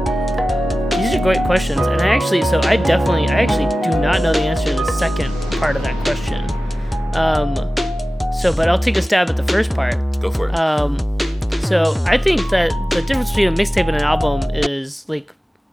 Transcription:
Already playing: felt piano D#3 D#4 F#4 C#5, ambient pad D#3 A#3 C#4 F#4
0.06 808-style bass D#1, pan flute D#5, celesta G#5, closed hi-hat
0.28 closed hi-hat
0.38 celesta F#5, cross-stick
0.49 808-style bass D#1, pan flute C#5, celesta F5, closed hi-hat
0.70 808-style bass D#1, celesta D#5, closed hi-hat
0.92 celesta F5, pan flute F#5, snare, closed hi-hat
1.13 808-style bass D#1, celesta D#5, closed hi-hat
1.34 celesta F#5, closed hi-hat
1.45 808-style bass D#1
1.56 open hi-hat
1.76 808-style bass C#2, felt piano C#3 C#4 F4 B4, ambient pad C#3 G#3 B3 F4, pan flute D#5, celesta D#6, closed hi-hat
1.99 closed hi-hat
2.09 celesta C#6
2.20 pan flute C#5, celesta B5, closed hi-hat
2.42 808-style bass C#2, celesta A#5, closed hi-hat
2.63 snare, closed hi-hat
2.84 808-style bass C#2, felt piano C#3 C#4 F4 B4, celesta G#5, closed hi-hat
3.06 808-style bass C#2, celesta A#5, closed hi-hat
3.28 closed hi-hat
3.47 808-style bass G#1, felt piano G#3 D#4 F#4 B4, ambient pad D#4 F#4 B4, pan flute D#5, celesta G#5, closed hi-hat
3.71 closed hi-hat
3.82 celesta F#5
3.92 808-style bass G#1, pan flute B4, celesta F5, closed hi-hat
4.13 808-style bass G#1, celesta D#5, open hi-hat
4.34 celesta F5, snare, closed hi-hat
4.56 808-style bass G#1, celesta D#5, closed hi-hat
4.67 snare
4.77 celesta D#6, closed hi-hat
4.88 808-style bass G#1, cross-stick
4.99 open hi-hat
5.20 808-style bass D#1, celesta D#6, closed hi-hat, downlifter
5.42 closed hi-hat
5.52 celesta C#6, snare
5.63 celesta B5, closed hi-hat
5.84 808-style bass D#1, celesta A#5, closed hi-hat
6.06 snare, closed hi-hat
6.27 808-style bass D#1, celesta G#5, closed hi-hat
6.49 808-style bass D#1, celesta A#5, closed hi-hat
6.71 closed hi-hat
6.92 808-style bass D#1, celesta G#5, closed hi-hat
7.14 closed hi-hat
7.24 celesta F#5
7.35 808-style bass D#1, celesta F5, closed hi-hat
7.56 808-style bass D#1, celesta D#5, closed hi-hat
7.77 celesta F5, snare, closed hi-hat
7.99 celesta D#5, closed hi-hat
8.20 808-style bass D#1, celesta F#5, closed hi-hat
8.42 open hi-hat
8.52 808-style bass D#1
8.63 808-style bass C#2, closed hi-hat
8.85 closed hi-hat
8.95 snare
9.06 closed hi-hat
9.27 808-style bass C#2, closed hi-hat
9.49 snare, closed hi-hat
9.70 808-style bass C#2, closed hi-hat
9.92 808-style bass C#2, closed hi-hat
10.14 closed hi-hat
10.35 808-style bass G#1, closed hi-hat
10.56 closed hi-hat
10.78 808-style bass G#1, closed hi-hat
10.99 808-style bass G#1, closed hi-hat
11.20 snare, closed hi-hat
11.42 808-style bass G#1, closed hi-hat
11.53 snare
11.63 808-style bass G#2, closed hi-hat
11.85 open hi-hat
11.95 808-style bass D#2
12.06 808-style bass D#1, celesta D#6, closed hi-hat
12.28 closed hi-hat
12.38 celesta C#6, snare
12.49 celesta B5, closed hi-hat
12.70 808-style bass D#1, celesta A#5, closed hi-hat
12.91 snare, closed hi-hat
13.13 808-style bass D#1, celesta G#5, closed hi-hat
13.35 808-style bass D#1, celesta A#5, closed hi-hat
13.56 closed hi-hat
13.77 808-style bass D#1, celesta G#5, closed hi-hat
13.99 closed hi-hat
14.10 celesta F#5
14.20 808-style bass D#1, celesta F5, closed hi-hat
14.42 808-style bass D#1, celesta D#5, closed hi-hat
14.63 celesta F5, snare, closed hi-hat

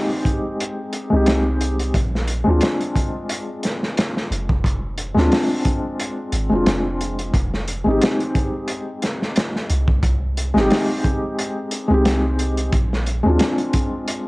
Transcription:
Already playing: felt piano G#3 C4 D#4 G4
0.25 kick, closed hi-hat
0.60 closed hi-hat
0.93 closed hi-hat
1.10 808-style bass C2, felt piano G#3 C4 D#4
1.16 felt piano G4
1.26 snare, closed hi-hat
1.61 closed hi-hat
1.79 closed hi-hat
1.94 808-style bass A#1, kick, closed hi-hat
2.15 snare
2.27 closed hi-hat
2.44 808-style bass D2, felt piano G#3 C4
2.48 felt piano D4 F4
2.61 snare, closed hi-hat
2.81 closed hi-hat
2.96 kick, closed hi-hat
3.29 closed hi-hat
3.63 snare, closed hi-hat
3.83 snare
3.97 snare, closed hi-hat
4.17 snare
4.31 808-style bass F1, closed hi-hat
4.49 kick
4.64 kick, closed hi-hat
4.98 closed hi-hat
5.14 808-style bass D2, felt piano G#3 C4, snare
5.19 felt piano D4 F4
5.32 snare, open hi-hat
5.65 kick, closed hi-hat
6.00 closed hi-hat
6.32 808-style bass G#1, closed hi-hat
6.49 808-style bass F1, felt piano G#3 C4 D4
6.55 felt piano F4
6.66 808-style bass F1, snare, closed hi-hat
7.01 closed hi-hat
7.19 closed hi-hat
7.34 808-style bass F1, kick, closed hi-hat
7.54 snare
7.68 closed hi-hat
7.84 808-style bass G#1, felt piano G#3 C4
7.88 felt piano D#4 G4
8.02 snare, closed hi-hat
8.20 closed hi-hat
8.35 kick, closed hi-hat
8.68 closed hi-hat
9.02 snare, closed hi-hat
9.22 snare
9.36 snare, closed hi-hat
9.56 snare
9.70 808-style bass C2, closed hi-hat
9.88 kick
10.03 kick, closed hi-hat
10.37 closed hi-hat
10.54 808-style bass G#1, felt piano G#3 C4 D#4, snare
10.60 felt piano G4
10.70 snare, open hi-hat
11.04 kick, closed hi-hat
11.38 closed hi-hat
11.71 closed hi-hat
11.88 808-style bass C2, felt piano G#3 C4 D#4
11.94 felt piano G4
12.05 snare, closed hi-hat
12.39 closed hi-hat
12.57 closed hi-hat
12.72 808-style bass A#1, kick, closed hi-hat
12.93 snare
13.06 closed hi-hat
13.23 808-style bass D2, felt piano G#3 C4
13.27 felt piano D4 F4
13.39 snare, closed hi-hat
13.58 closed hi-hat
13.73 kick, closed hi-hat
14.08 closed hi-hat

